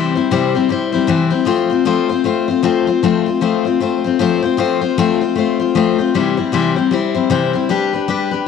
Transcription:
Already playing: C3 E3 G3 C4 E4 C5
0.15 G3 C4 E4 C5
0.31 C3 E3 G3 C4 E4 C5
0.55 G3 C4 E4 C5
0.69 G3 C4 E4 C5
0.92 G3 C4 E4 C5
1.07 C3 E3 G3 C4 E4 C5
1.30 G3 C4 E4 C5
1.45 F3 A3 C4 F4 C5
1.70 C4 F4 C5
1.85 F3 A3 C4 F4 C5
2.09 C4 F4 C5
2.24 A3 C4 F4 C5
2.48 C4 F4 C5
2.63 F3 A3 C4 F4 C5
2.87 C4 F4 C5
3.03 F3 A3 C4 F4 C5
3.26 C4 F4 C5
3.41 F3 A3 C4 F4 C5
3.65 C4 F4 C5
3.80 A3 C4 F4 C5
4.04 C4 F4 C5
4.19 F3 A3 C4 F4 C5
4.42 C4 F4 C5
4.57 F3 A3 C4 F4 C5
4.81 C4 F4 C5
4.98 F3 A3 C4 F4 C5
5.21 C4 F4 C5
5.35 A3 C4 F4 C5
5.59 C4 F4 C5
5.75 F3 A3 C4 F4 C5
5.98 C4 F4 C5
6.14 C3 E3 G3 C4 E4 C5
6.37 G3 E4 C5
6.52 C3 E3 G3 C4 E4 C5
6.76 G3 C4 E4 C5
6.91 G3 C4 E4 C5
7.14 G3 C4 E4 C5
7.30 C3 E3 G3 C4 E4 C5
7.53 G3 C4 E4 C5
7.69 G3 D4 G4 B4
7.93 D4 G4 B4
8.08 G3 D4 G4 B4
8.31 D4 G4 B4

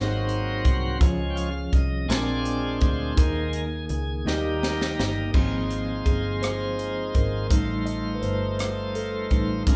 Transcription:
Already playing: G#1 G#2 F#3 A#3 C4 D#4 F#4 G#4 C5 D#5
0.00 C5
0.29 closed hi-hat
0.65 C2, kick, closed hi-hat
0.99 C#2 F3 G#3 C#4 F4 G#4 C#5, kick, closed hi-hat
1.30 G5
1.35 F5, closed hi-hat
1.73 C2 D#5, kick, closed hi-hat
2.06 A#1 A#2 G#3 C4 C#4 D4 F4 G#4 A#4 D5, closed hi-hat
2.11 D4, snare
2.45 closed hi-hat
2.81 D2 G#4 C5, kick, closed hi-hat
3.15 D#2 D#3 G#3 A#3 D#4 G#4 A#4, kick, closed hi-hat
3.53 closed hi-hat
3.89 C#2 G#4, closed hi-hat
4.25 D#2 D#3 G3 A#3 D#4 F#4 G4 A#4, snare
4.34 G4
4.63 snare
4.81 snare
4.99 G1, snare
5.33 G#1 F3 G#3 A#3 C4 D#4 F4 C5, kick, crash
5.71 closed hi-hat
6.06 G1 G#4, kick, closed hi-hat
6.42 C5, cross-stick, closed hi-hat
6.79 closed hi-hat
7.15 G#1 A#4, kick, closed hi-hat
7.50 A1 G3 A3 D#4 F4 C5, kick, closed hi-hat
7.86 D#5, closed hi-hat
8.15 B4
8.22 G1 C5, closed hi-hat
8.59 cross-stick, closed hi-hat
8.95 A4, closed hi-hat
9.30 A1 G3 A3 D#4, kick, closed hi-hat
9.67 A#1 G#3 C4 D4 F4 A#4, kick, closed hi-hat

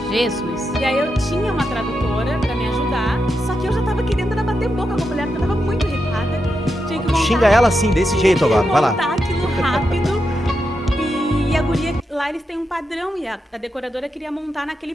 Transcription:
Already playing: G#1 G#2 D#3 G#3 B3 D#4 G#4 B4 G#5 D#6
0.10 D#4
0.30 G#3 B3 D#4 F#4 G#4
0.52 D#4
0.72 G#2 G#3 B3 D#4 G#4 D#5, floor tom
0.95 B3
1.15 G#1 G#3 B3 D#4 F#4 G#4, kick
1.38 D#4
1.57 G#3 B3 D#4 F#4 G#4 C#5, snare
1.80 D#4
2.00 A#1 G#3 B3 D#4 G#4, floor tom
2.22 D#4
2.42 B1 B2 F#3 B3 F#4 B4 F#5, floor tom
2.64 B3
2.85 F#3 B3 D#4 F#4 B4
3.06 B1 D#4, floor tom
3.27 F#3 B3 D#4 F#4 B4, snare
3.49 D#4
3.68 B1 F#3 B3 D#4 F#4 B4
3.91 D#4
4.00 A#4
4.11 B1 B2 F#3 B3 D#4 G#4, kick, floor tom
4.33 B3
4.53 F#3 B3 D#4 F#4 B4
4.76 D#4
4.95 F#3 B3 D#4 F#4 B4, snare
5.18 D#4
5.37 F1 F#3 B3 D#4 G#4 B4, floor tom
5.61 D#4
5.80 F#1 F#2 C#3 F#3 A#3 F4 A#4 D#5 F5, kick, floor tom, crash
6.02 C#4
6.22 F#3 A#3 C#4 F4
6.44 A#4, floor tom
6.64 F#3 A#3 C#4 F4, snare
6.88 C#4
7.06 C#2 F#3 A#3 C#4 F4 A#4 C#5, floor tom
7.30 A#3
7.48 F#1 F#2 F#3 A#3 C#4 G#4 A#4, floor tom
7.72 C#4
7.91 F#3 A#3 C#4 F#4, kick
8.14 A#4, floor tom
8.33 F#3 A#3 C#4 F4 A#4, snare
8.56 C#4, floor tom
8.75 F#3 A#3 C#4 F4 A#4
8.98 A#3
9.18 F1 F3 G#3 B3 C#4 F4 G#4 B4 F5 C#6, floor tom
9.40 C#4
9.59 G#3 B3 C#4 F4
9.82 F1 G#4, floor tom
10.01 G#3 B3 C#4 F4, snare
10.24 C#4
10.43 G#3 B3 C#4 F4 G#4, floor tom
10.49 C#5
10.66 B3
10.86 F3 G#3 B3 C#4 F4, kick, floor tom
10.91 C#5
11.09 C#4
11.28 G#1 G#3 B3 C#4 F4
11.51 G#4, floor tom
11.71 G#3 B3 C#4 D#4, snare
11.93 C#4, floor tom

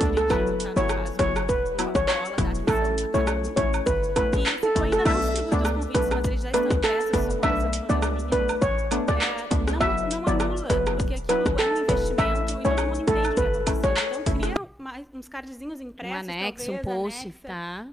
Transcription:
0.00 C#2 A3 B3 D4, kick, closed hi-hat, cabasa, shaker
0.17 A4, cross-stick, shaker
0.30 F#1 F#3 B3 E4 B4, kick, high woodblock, shaker
0.47 shaker
0.60 closed hi-hat, cabasa, shaker
0.76 G1 F#3 B3 E4 C#5, shaker
0.89 cross-stick, high woodblock, shaker
1.06 shaker
1.19 F#1 F#3 B3 E4 C#5, kick, cross-stick, closed hi-hat, cabasa, shaker
1.36 cross-stick, high woodblock, shaker
1.49 E1 B4, kick, shaker
1.66 shaker
1.78 F#3 B3 E4, closed hi-hat, cabasa, high woodblock, shaker
1.95 G1 C#5, kick, cross-stick, shaker
2.08 C#5, clap, high woodblock, shaker
2.25 shaker
2.38 E1 F#3 B3 E4, kick, cross-stick, closed hi-hat, cabasa, shaker
2.55 shaker
2.67 A1 A3 C#4 E4 A4, kick, high woodblock, shaker
2.85 shaker
2.98 closed hi-hat, cabasa, shaker
3.14 B1 A3 C#4 E4 C#5, shaker
3.27 cross-stick, high woodblock, shaker
3.44 shaker
3.56 A1 A3 C#4 E4 C#5, kick, closed hi-hat, cabasa, shaker
3.74 high woodblock, shaker
3.86 G1 B4, kick, shaker
4.03 shaker
4.16 A3 C#4 E4 B4, kick, closed hi-hat, cabasa, high woodblock, shaker
4.33 A1, cross-stick, shaker
4.46 clap, high woodblock, shaker
4.63 A4, shaker
4.75 F#1 A3 C#4 E4, kick, closed hi-hat, cabasa, shaker
4.92 A4, cross-stick, shaker
5.05 B1 A3 B3 D4 E5, kick, crash, high woodblock, shaker
5.22 shaker
5.36 closed hi-hat, cabasa, shaker
5.52 C#2 A3 B3 D4 D5, shaker
5.65 cross-stick, high woodblock, shaker
5.82 shaker
5.94 B1 A3 B3 D4 B4, kick, cross-stick, closed hi-hat, cabasa, shaker
6.11 cross-stick, high woodblock, shaker
6.24 A1, kick, shaker
6.41 shaker
6.54 A3 B3 D4 B4, closed hi-hat, cabasa, high woodblock, shaker
6.71 C#2, kick, cross-stick, shaker
6.84 A4, clap, high woodblock, shaker
7.01 shaker
7.13 F#1 A3 B3 D4 B4, kick, cross-stick, closed hi-hat, cabasa, shaker
7.30 shaker
7.43 B1 A3 B3 D4 E5, kick, high woodblock, shaker
7.60 shaker
7.73 closed hi-hat, cabasa, shaker
7.89 C#2 A3 B3 D4 D5, shaker
8.02 cross-stick, high woodblock, shaker
8.19 shaker
8.32 B1 A3 B3 D4 B4, kick, closed hi-hat, cabasa, shaker
8.49 high woodblock, shaker
8.62 A1 C#5, kick, shaker
8.79 shaker
8.91 A3 B3 D4, closed hi-hat, cabasa, high woodblock, shaker
9.08 C#2 D5, cross-stick, shaker
9.21 clap, high woodblock, shaker
9.38 shaker
9.51 C#2 A3 B3 D4, kick, closed hi-hat, cabasa, shaker
9.68 cross-stick, shaker
9.80 F#1 F#3 B3 E4 E5, kick, high woodblock, shaker
9.98 shaker
10.11 closed hi-hat, cabasa, shaker
10.27 G1 F#3 B3 E4 D5, shaker
10.40 cross-stick, high woodblock, shaker
10.57 shaker
10.70 F#1 F#3 B3 E4 B4, kick, cross-stick, closed hi-hat, cabasa, shaker
10.86 cross-stick, high woodblock, shaker
11.00 E1, kick, shaker
11.16 shaker
11.29 F#3 B3 E4 B4, closed hi-hat, cabasa, high woodblock, shaker
11.46 G1, kick, cross-stick, shaker
11.59 A4, clap, high woodblock, shaker
11.76 shaker
11.88 E1 F#3 B3 E4 B4, kick, cross-stick, closed hi-hat, cabasa, shaker
12.05 shaker
12.18 A1 A3 C#4 E4 E5, kick, high woodblock, shaker
12.35 shaker
12.48 closed hi-hat, cabasa, shaker
12.65 B1 A3 C#4 E4 C#5, shaker
12.78 cross-stick, high woodblock, shaker
12.95 shaker
13.07 A1 A3 C#4 E4 A4, kick, closed hi-hat, cabasa, shaker
13.24 high woodblock, shaker
13.37 G1 B4, kick, shaker
13.54 shaker
13.67 A3 C#4 E4, kick, closed hi-hat, cabasa, high woodblock, shaker
13.83 A1 C#5, cross-stick, shaker
13.97 clap, high woodblock, shaker
14.13 shaker
14.26 F#1 A3 C#4 E4, kick, closed hi-hat, cabasa, shaker
14.43 cross-stick, shaker

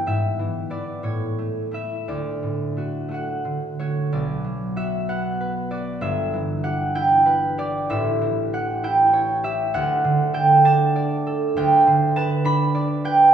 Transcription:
Already playing: B3 E4 B5
0.07 G#2 E5
0.39 E3
0.70 B3 E4 D5
1.03 A2 C#5
1.39 A3
1.71 A3 E4 E5
2.08 D2 D5
2.43 A2
2.77 A3 F#4
3.09 A3 F#4
3.14 F#5
3.45 D3
3.79 A3 F#4 C#5
4.12 B1 D5
4.44 F#3
4.76 F#4 E5
5.09 B3 F#5
5.41 B4
5.71 F#4 D5
6.01 G1 G2 E5
6.34 E3
6.64 G4 F#5
6.95 E4 G5
7.26 B4
7.58 G4 D5
7.90 A1 A2 E5
8.21 E3
8.53 G4 F#5
8.83 E4 G5
9.13 C#5
9.44 G4 E5
9.74 D2 F#5
10.04 D3
10.34 A4 G5
10.65 D4 A5
10.96 D5
11.27 A4
11.56 D2 G5
11.87 D3
12.16 B4 A5
12.45 D4 B5
12.75 D5
13.05 B4 G5

